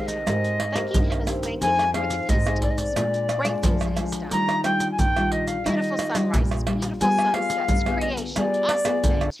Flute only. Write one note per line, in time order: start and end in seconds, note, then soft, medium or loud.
0.07 1.28 D#5 medium
1.62 1.93 G#5 loud
1.94 2.31 F5 medium
2.29 2.62 D#5 loud
2.62 2.72 D5 medium
2.70 2.79 D#5 medium
2.77 3.98 D5 medium
4.32 4.63 A#5 loud
4.64 4.89 G5 medium
4.91 5.01 G#5 medium
4.99 5.33 G5 loud
5.32 5.49 D#5 medium
5.47 5.68 F5 medium
5.66 6.34 D#5 medium
7.01 7.35 G#5 loud
7.34 8.01 F5 loud
8.01 8.09 D#5 medium
8.36 9.30 D5 medium